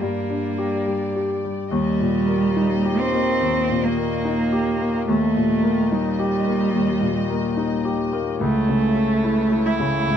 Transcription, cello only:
0.00 A#3
1.72 G3
2.99 C4
3.85 A#3
5.08 A3
5.92 G3
8.41 A3
9.66 E4

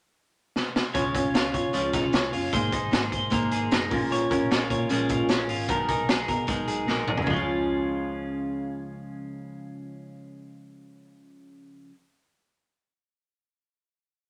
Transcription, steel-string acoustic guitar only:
0.94 C#3 F3 G#3 C#4 F4 C#5
1.14 G#3 C#4 F4 C#5
1.34 G#3 C#4 F4 C#5
1.54 G#3 C#4 F4 C#5
1.73 C#3 F3 G#3 C#4 F4 C#5
2.12 G#3 C#4 F4 C#5
2.32 G#3 C#4 F4 C#5
2.53 G#3 A#3 D#4 G#4 C5
2.73 D#4 G#4 C5
2.91 A#3 D#4 G#4 C5
3.30 G#3 A#3 D#4 G#4 C5
3.72 D#4 G#4 C5
3.90 A#2 F3 G#3 C#4 F4 A#4
4.30 G#3 C#4 F4 A#4
4.51 G#3 C#4 F4 A#4
4.70 G#3 C#4 F4 A#4
4.89 A#2 F3 G#3 C#4 F4 A#4
5.29 G#3 C#4 F4 A#4
5.69 B2 D#3 G#3 D#4 G#4 A#4
5.88 G#3 D#4 G#4 A#4
6.10 G#3 D#4 G#4 A#4
6.47 B2 D#3 G#3 D#4 G#4 A#4
6.87 G#3 D#4 G#4 A#4
7.22 C#3 F3
7.30 G#3 C#4
7.36 F4

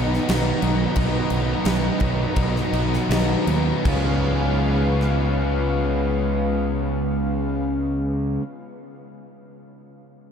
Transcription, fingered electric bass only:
Already playing: B1
0.29 B1
0.63 B1
0.96 B1
1.31 B1
1.66 B1
2.01 B1
2.36 B1
2.73 B1
3.09 B1
3.47 D#2
3.85 C#2

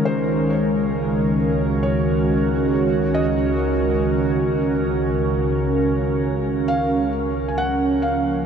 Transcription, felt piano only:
0.05 C5
0.50 C#5
1.83 C#5
3.14 D#5
6.68 F5
7.48 G#5
7.58 F#5
8.02 F5

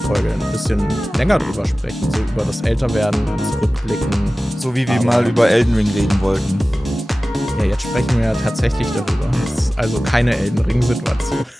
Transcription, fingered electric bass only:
0.04 C2
0.40 C2
0.65 D2
1.03 muted fingered electric bass stroke
1.15 A1
1.28 A1
1.40 C2
1.53 D2
1.65 C2
2.03 C2
2.39 C2
2.64 C#2
3.02 muted fingered electric bass stroke
3.13 C#3
3.27 G#2
3.38 G#2
3.52 C#2
3.63 C2
4.01 C2
4.38 C2
5.61 C2
5.99 C2
6.36 C2
6.60 C#2
7.35 C#3
7.48 C#2
7.60 C2
7.97 C2
8.34 C2
8.59 D2
9.33 A1
9.46 D2
9.58 C2
9.96 C2
10.32 C2
10.57 C#2
11.32 C#3

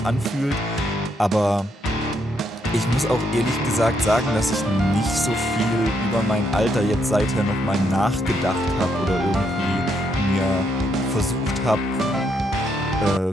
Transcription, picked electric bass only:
Already playing: D1
0.25 muted picked electric bass stroke
0.52 A1
0.78 G1
1.86 D1
2.12 D1
2.38 muted picked electric bass stroke
2.66 A1
2.92 G#1
3.45 D1
3.99 D1
4.26 D1
4.52 D1
4.79 D1
5.06 D1
5.32 D1
5.59 B1
5.86 C2
6.13 C2
6.40 C2
6.67 C2
6.93 C2
7.20 C2
7.47 C2
7.73 A1
7.99 C2
8.27 F1
8.54 F1
8.81 F1
9.07 F1
9.34 F1
9.62 F1
9.88 F1
10.14 C2
10.41 C2
10.67 C2
10.94 C2
11.20 C2
11.47 C2
11.74 C2
12.01 A1
12.28 C2
12.53 D1
12.80 D1
13.07 D1

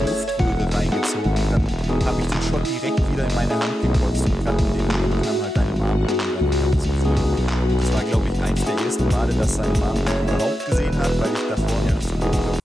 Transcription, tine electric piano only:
Already playing: A3 C#4 E4 G#4
0.92 B3 D#4 F#4 G#4
1.89 B3 D#4 F#4 G#4
2.01 B3 D#4 F#4 G#4
2.86 A3 C#4 E4 G#4
3.50 A3 C#4 E4 G#4
4.47 A3 C#4 E4 G#4
5.12 A3 C#4 E4 G#4
6.08 B3 D#4 F#4 G#4
7.05 B3 D#4 F#4 G#4
7.17 B3 D#4 F#4 G#4
8.02 A3 C#4 E4 G#4
8.66 A3 C#4 E4 G#4
9.63 A3 C#4 E4 G#4
10.28 A3 C#4 E4 G#4
11.25 B3 D#4 F#4 G#4
12.21 B3 D#4 F#4 G#4
12.33 B3 D#4 F#4 G#4

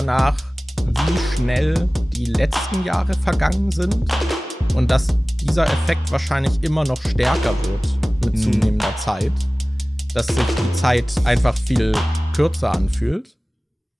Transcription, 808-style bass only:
Already playing: D#2
0.19 C2
0.88 C2
1.17 G1
1.56 C2
2.93 C2
3.33 C#2
4.02 C#2
4.61 G#1
4.70 C#2
4.89 A#1
5.68 D#2
6.46 C2
7.16 C2
7.44 G1
7.84 C2
9.21 C2
9.60 C#2
10.29 C#2
10.58 F2
10.97 G#1
11.17 A#1
11.95 D#2
12.74 C2

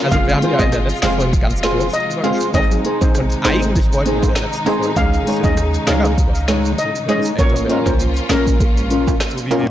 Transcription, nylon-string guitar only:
0.42 C4 F4 G#4 C5
1.02 C4 F4 G#4 C5
1.19 muted nylon-string guitar stroke
1.63 C4 F4 G#4 C5
2.23 C4 F4 G#4 C5
2.84 C4 D#4 G#4 C5
3.45 C4 D#4 G#4 C5
3.62 muted nylon-string guitar stroke
4.05 C4 D#4 G#4 C5
4.66 C4 D#4 G#4 C5
5.27 G#3 D#4 G#4 C#5
5.87 G#3 D#4 G#4 C#5
6.04 muted nylon-string guitar stroke
6.48 G#3 D#4 G#4 C#5
7.08 G#3 D#4 G#4 C#5
7.69 C#4 F4 A#4 C#5
8.29 C#4 F4 A#4 C#5
8.47 muted nylon-string guitar stroke
8.90 C#4 F4 A#4 C#5
9.51 C#4 F4 A#4 C#5

